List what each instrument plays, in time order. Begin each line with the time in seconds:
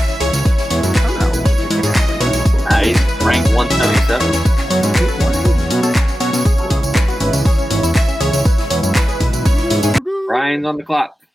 Already playing: analog synth pad C#3 E3 G#3 E4, supersaw synth E5, digital synth lead E5
0.08 synth arpeggio sound C#4, snare, closed hi-hat, tambourine
0.20 analog synth bass C#2, synth stab E3 G#3 C#4 E4, synth arpeggio sound G#4, supersaw synth C#5, digital synth lead C#5, closed hi-hat, open hi-hat
0.33 analog synth bass C#2, synth arpeggio sound C#4, snare, closed hi-hat, tambourine
0.45 analog synth pad B2 G#3, synth arpeggio sound B4, kick, closed hi-hat, tambourine
0.58 synth arpeggio sound E4, snare, closed hi-hat, tambourine
0.70 analog synth bass E2, synth stab E3 G#3 B3 E4, synth arpeggio sound C#5, closed hi-hat, open hi-hat
0.83 analog synth bass F#2, synth arpeggio sound E4, closed hi-hat, tambourine
0.95 synth arpeggio sound E4, digital synth lead B4, supersaw synth B4, kick, snare, clap, closed hi-hat, tambourine
1.07 synth arpeggio sound G#4, closed hi-hat, tambourine
1.20 analog synth bass B1, synth stab E3 G#3 B3 E4, synth arpeggio sound E4, kick, closed hi-hat, open hi-hat
1.33 analog synth bass B1, synth arpeggio sound E4, closed hi-hat, tambourine
1.45 synth arpeggio sound B4, supersaw synth C#5, digital synth lead C#5, kick, closed hi-hat, tambourine
1.58 synth arpeggio sound E4, snare, closed hi-hat, tambourine
1.70 analog synth bass G#2, synth stab E3 G#3 B3 E4, synth arpeggio sound E4, closed hi-hat, open hi-hat
1.83 analog synth bass G#2, synth arpeggio sound G#4, closed hi-hat, tambourine
1.95 synth arpeggio sound E4, digital synth lead D#5, supersaw synth D#5, kick, snare, clap, closed hi-hat, tambourine
2.08 synth arpeggio sound E4, snare, closed hi-hat, tambourine
2.20 analog synth bass B1, synth stab E3 G#3 B3 E4, synth arpeggio sound B4, supersaw synth C#5, digital synth lead C#5, closed hi-hat, open hi-hat
2.33 analog synth bass B1, synth arpeggio sound E4, snare, closed hi-hat, tambourine
2.45 analog synth pad C#3 E4, synth arpeggio sound C#5, kick, closed hi-hat, tambourine
2.58 synth arpeggio sound C#4, closed hi-hat, tambourine
2.70 analog synth bass E2, synth stab E3 G#3 C#4 E4, synth arpeggio sound D#5, kick, closed hi-hat, open hi-hat
2.83 analog synth bass E2, synth arpeggio sound C#4, closed hi-hat, tambourine
2.95 synth arpeggio sound C#4, supersaw synth B4, digital synth lead B4, kick, snare, clap, closed hi-hat, tambourine
3.08 synth arpeggio sound B4, closed hi-hat, tambourine
3.20 analog synth bass E1, synth stab E3 G#3 C#4 E4, synth arpeggio sound C#4, closed hi-hat, open hi-hat
3.33 analog synth bass E2, synth arpeggio sound C#4, snare, closed hi-hat, tambourine
3.45 supersaw synth C#5, synth arpeggio sound C#5, digital synth lead C#5, kick, closed hi-hat, tambourine
3.58 synth arpeggio sound C#4, closed hi-hat, tambourine
3.70 analog synth bass B1, synth stab E3 G#3 C#4 E4, synth arpeggio sound C#4, digital synth lead E5, supersaw synth E5, snare, closed hi-hat, open hi-hat
3.83 analog synth bass G#2, synth arpeggio sound G#4, snare, closed hi-hat, tambourine
3.95 synth arpeggio sound C#4, kick, snare, clap, closed hi-hat, tambourine
4.08 synth arpeggio sound C#4, snare, closed hi-hat, tambourine
4.20 analog synth bass E2, synth stab E3 G#3 C#4 E4, digital synth lead C#5, synth arpeggio sound C#5, supersaw synth C#5, snare, closed hi-hat, open hi-hat
4.33 analog synth bass E2, synth arpeggio sound C#4, snare, closed hi-hat, tambourine
4.45 analog synth pad F#3 B3 F#4, synth arpeggio sound B4, kick, closed hi-hat, tambourine
4.58 synth arpeggio sound C#4, snare, clap, closed hi-hat, tambourine
4.70 analog synth bass F#2, synth stab F#3 B3 C#4 F#4, synth arpeggio sound C#5, closed hi-hat, open hi-hat
4.83 analog synth bass G#2, synth arpeggio sound C#4, closed hi-hat, tambourine
4.95 synth arpeggio sound C#4, supersaw synth B4, digital synth lead B4, kick, snare, clap, closed hi-hat, tambourine
5.08 synth arpeggio sound A4, closed hi-hat, tambourine
5.20 analog synth bass E2, synth stab F#3 B3 C#4 F#4, synth arpeggio sound C#4, digital synth lead C#5, supersaw synth C#5, kick, closed hi-hat, open hi-hat
5.33 analog synth bass E2, synth arpeggio sound C#4, closed hi-hat, tambourine
5.45 synth arpeggio sound B4, kick, closed hi-hat, tambourine
5.58 synth arpeggio sound C#4, snare, closed hi-hat, tambourine
5.70 analog synth bass B2, synth stab F#3 B3 C#4 F#4, synth arpeggio sound C#4, closed hi-hat, open hi-hat
5.83 analog synth bass B2, synth arpeggio sound A4, closed hi-hat, tambourine
5.95 synth arpeggio sound C#4, kick, snare, clap, closed hi-hat, tambourine
6.08 synth arpeggio sound C#4, snare, closed hi-hat, tambourine
6.20 analog synth bass B2, synth stab F#3 B3 C#4 F#4, synth arpeggio sound F#4, supersaw synth C#5, digital synth lead C#5, closed hi-hat, open hi-hat
6.33 analog synth bass B2, synth arpeggio sound C#4, snare, closed hi-hat, tambourine
6.45 analog synth pad E3 G#3 E4, synth arpeggio sound G#4, synth texture E5 E6, kick, closed hi-hat, tambourine
6.58 synth arpeggio sound C#4, closed hi-hat, tambourine
6.70 analog synth bass C#2, synth stab E3 G#3 C#4 E4, synth arpeggio sound G#4, kick, closed hi-hat, open hi-hat
6.83 analog synth bass C#2, synth arpeggio sound C#4, closed hi-hat, tambourine
6.95 synth arpeggio sound C#4, digital synth lead B4, supersaw synth B4, kick, snare, clap, closed hi-hat, tambourine
7.08 synth arpeggio sound F#4, closed hi-hat, tambourine
7.20 analog synth bass G#1, synth stab E3 G#3 C#4 E4, synth arpeggio sound C#4, closed hi-hat, open hi-hat
7.33 analog synth bass C#2, synth arpeggio sound C#4, snare, closed hi-hat, tambourine
7.45 synth arpeggio sound G#4, supersaw synth C#5, digital synth lead C#5, kick, closed hi-hat, tambourine
7.58 synth arpeggio sound C#4, closed hi-hat, tambourine
7.70 analog synth bass G#1, synth stab E3 G#3 C#4 E4, synth arpeggio sound C#4, closed hi-hat, open hi-hat
7.83 analog synth bass E2, synth arpeggio sound E4, closed hi-hat, tambourine
7.95 synth arpeggio sound C#4, supersaw synth E5, digital synth lead E5, kick, snare, clap, closed hi-hat, tambourine
8.08 synth arpeggio sound C#4, snare, closed hi-hat, tambourine
8.20 analog synth bass C#2, synth stab E3 G#3 C#4 E4, synth arpeggio sound G#4, supersaw synth C#5, digital synth lead C#5, closed hi-hat, open hi-hat
8.33 analog synth bass C#2, synth arpeggio sound C#4, snare, closed hi-hat, tambourine
8.45 analog synth pad B2, synth arpeggio sound B4, kick, closed hi-hat, tambourine
8.58 synth arpeggio sound E4, snare, closed hi-hat, tambourine
8.70 analog synth bass E2, synth stab E3 G#3 B3 E4, synth arpeggio sound C#5, closed hi-hat, open hi-hat
8.83 analog synth bass F#2, synth arpeggio sound E4, closed hi-hat, tambourine
8.95 synth arpeggio sound E4, digital synth lead B4, supersaw synth B4, kick, snare, clap, closed hi-hat, tambourine
9.08 synth arpeggio sound G#4, closed hi-hat, tambourine
9.20 analog synth bass B1, synth stab E3 G#3 B3 E4, synth arpeggio sound E4, kick, closed hi-hat, open hi-hat
9.33 analog synth bass B1, synth arpeggio sound E4, closed hi-hat, tambourine
9.45 synth arpeggio sound B4, supersaw synth C#5, digital synth lead C#5, kick, closed hi-hat, tambourine
9.58 synth arpeggio sound E4, snare, closed hi-hat, tambourine
9.70 analog synth bass G#2, synth stab E3 G#3 B3 E4, synth arpeggio sound E4, closed hi-hat, open hi-hat
9.83 analog synth bass G#2, synth arpeggio sound G#4, closed hi-hat, tambourine
9.95 tambourine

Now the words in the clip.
I'm not overpicking that much. He was supposed to. Nah, go he's ranked 177. We picked 180. Let's see here. Ryan's on the clock.